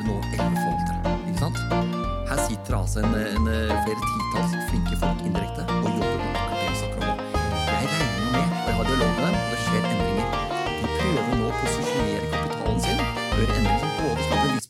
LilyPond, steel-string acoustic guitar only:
\new Staff \with { instrumentName = "Steel-string acoustic guitar" } { \time 4/4 \key bes \mixolydian \tempo 4 = 181 << { r4 <f bes d' f'>4 r4 <f bes d' f'>8 <d' f'>8 | r4 <f bes d' f'>4 r2 | r4 <aes c' ees' aes'>4 r2 | r4 <f bes d' f'>8 <d' f'>8 r4 <f bes d' f'>8 <d' f'>8 |
r4 <f bes d' f'>4 r2 | r4 <aes c' ees' aes'>4 r2 | r4 <f bes d' f'>8 <d' f'>8 r4 <f bes d' f'>8 <d' f'>8 | r4 <f bes d' f'>4 r2 |
r4 <ees bes ees' g'>4 r4 <ees bes ees' g'>8 <ees' g'>8 | r4 <ees bes ees' g'>4 r2 | r4 <aes c' ees' aes'>8 <ees' aes'>8 r4 <aes c' ees' aes'>4 | } \\ { bes,2 f,2 | bes,2 c4 g,4 | aes,2 g,4 aes,4 | bes,2 f,2 |
bes,2 c4 g,4 | aes,2 g,4 aes,4 | bes,2 f,2 | bes,2 c4 d4 |
ees2 bes,2 | ees2 f,4 bes,4 | aes,2 ees2 | } >> }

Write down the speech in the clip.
det nå elleve forvaltere. ikke sant? Her sitter det altså en, en, flere titalls flinke folk indirekte og jobber med akkurat det vi snakker om nå. Mm. Jeg regner jo med, og jeg har dialog med dem, og det skjer endringer. De prøver nå å posisjonere kapitalen sin å gjøre endringer som både skaper en viss